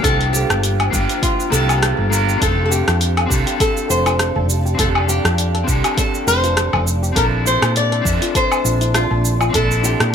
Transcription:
Already playing: G4 C5 F5 G5
0.00 C2 A#3 D4, kick
0.04 F4 G4 A4, open hi-hat, cabasa
0.21 open hi-hat
0.33 G4, cabasa
0.50 G1, cross-stick, open hi-hat, cabasa
0.63 open hi-hat, cabasa
0.80 open hi-hat, low woodblock
0.91 G1 A#3 D4 F4 G4, kick, cabasa
1.09 open hi-hat, cabasa
1.23 F4, kick, open hi-hat, cabasa
1.40 cabasa
1.50 C2 A#3 D4 F4 A4, cabasa
1.54 G4
1.69 open hi-hat, cabasa, low woodblock
1.83 cross-stick, open hi-hat, cabasa
1.99 G1
2.10 A#3 D4 F4, cabasa
2.14 A#4
2.29 cabasa
2.38 F1 C4 D4 A4 D5 A5, kick
2.42 G4 A4, open hi-hat, cabasa
2.66 A4
2.71 G4, cabasa
2.87 F2 F4, cross-stick, open hi-hat, cabasa
3.01 open hi-hat, cabasa
3.17 A4, open hi-hat, low woodblock
3.26 C4 D4
3.30 C2 G4 A4, kick, cabasa
3.47 G4, open hi-hat, cabasa
3.60 A4, kick, open hi-hat, cabasa
3.77 cabasa
3.90 F1 G4 C5, cabasa
4.06 F4, open hi-hat, cabasa, low woodblock
4.19 cross-stick, open hi-hat, cabasa
4.36 F1 A4
4.50 cabasa
4.65 G4, cabasa
4.75 F1 C4 D4 A4
4.79 G4 A4, kick, open hi-hat, cabasa
4.95 low woodblock
5.08 G4, cabasa
5.25 F2 F4, cross-stick, open hi-hat, cabasa
5.38 open hi-hat, cabasa
5.55 A4, open hi-hat
5.64 C2 C4 D4, kick
5.68 G4 A4, cabasa
5.84 G4, open hi-hat, cabasa, low woodblock
5.97 A4, kick, open hi-hat, cabasa
6.15 cabasa
6.27 F1 G4 C5, cabasa
6.44 F4, open hi-hat, cabasa
6.57 cross-stick, open hi-hat, cabasa
6.73 F1 A4, low woodblock
6.87 cabasa
7.03 G4, cabasa
7.13 A#1 C4 D4 A4 D5 E5 A5 C6, kick, open hi-hat
7.17 E4 A4 A#4, cabasa
7.46 F4 C5, cabasa
7.62 A#2 E4, cross-stick, open hi-hat, cabasa, low woodblock
7.76 D5, open hi-hat, cabasa
7.92 A4, open hi-hat
8.02 F2 C4 D4, kick
8.06 A4 E5, cabasa
8.22 F4, open hi-hat, cabasa
8.35 A4 C5, kick, open hi-hat, cabasa
8.52 cabasa, low woodblock
8.65 A#1 F4, cabasa
8.81 E4, open hi-hat, cabasa
8.94 F4, cross-stick, open hi-hat, cabasa
9.11 A#1 A4
9.25 cabasa
9.41 F4, cabasa, low woodblock
9.50 C4 D4 A4
9.54 A#1 E4 A4, kick, open hi-hat, cabasa
9.71 cabasa
9.83 F4 G4, cabasa
10.00 A#2 E4, cross-stick, open hi-hat, cabasa

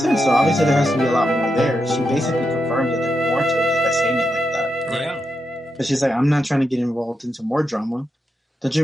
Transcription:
Already playing: C#3 G#4 C#5 F5
0.07 F5 G#5
0.13 C#4 F4 G#4 C#5 E5 F5 G5
0.27 C#5 F5
0.40 G#2 G#4 C#5 F5
0.57 D5 F5
0.68 C#4 F4 G#4 C#5 F5
0.84 B4 C#5 D5 F5
0.97 E3 E4 G4 B4 E5 G5
1.26 B3 E4 G4 B4 E5 G5
1.43 E4 B4 G5
1.57 B2 E4 G4 B4 E5 G5
1.89 B3 E4 G4 B4 E5 G5
2.01 E2
2.05 B2 E4 B4 G5
2.16 E3 G4
2.22 B4 D#5 E5
2.26 B3 E4
2.33 G4 B4 E5
2.38 G5
2.43 B4

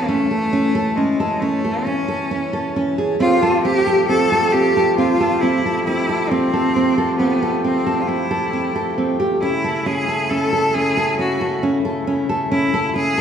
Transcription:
Already playing: E3 C#4 A5
0.06 A3 C#4
0.31 A4
0.53 C#4
0.75 A4
0.96 G#3 C#4
1.20 A4
1.41 A3 C#4
1.65 A4
1.85 C#4
2.08 A4
2.31 C#4
2.53 A4
2.76 C#4
2.98 G#4
3.20 F3 A3 C4 F4 G4
3.43 A4
3.63 C4 G4
3.87 A4
4.08 C4 A4
4.32 A4
4.52 C4 G4
4.77 A4
4.97 C4 F4
5.21 A4
5.41 C4 E4
5.66 A4
5.85 C4 E4
6.09 A4
6.30 C4
6.54 A4
6.76 C4
6.98 A4
7.18 B3 C4
7.42 A4
7.63 C4
7.87 A4
8.01 F4
8.06 C4 E4
8.31 A4
8.53 C4
8.76 A4
8.98 C4
9.20 G4
9.41 C#3 C#4 E4
9.64 A4
9.86 C#4 G#4
10.08 A4
10.30 C#4 A4
10.53 A4
10.74 C#4 G#4
10.97 A4
11.19 C#4 F#4
11.41 A4
11.63 C#4
11.85 A4
12.07 C#4
12.29 A4
12.52 C#4 E4
12.74 A4
12.96 C#4 G#4

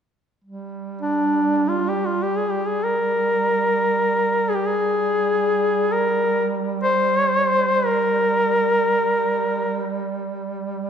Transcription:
0.44 G3
1.01 D4
1.68 F4
1.89 G4
2.06 F4
2.23 G4
2.36 G#4
2.51 G4
2.66 G#4
2.84 A#4
4.49 G#4
4.55 G4
4.66 G#4
5.92 A#4
6.83 C5
7.86 A#4

